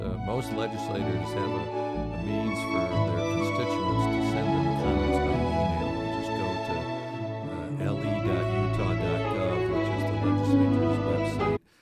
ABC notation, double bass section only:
X:1
M:4/4
L:1/8
Q:1/4=125
K:A
V:1 name="Double bass section" clef=bass
A,,,2 z2 A,,,2 z2 | A,,,2 z2 G,,,2 z2 | A,,,2 z2 D,,2 E,,,2 | A,,,2 z6 |
A,,,8 | G,,,8 |]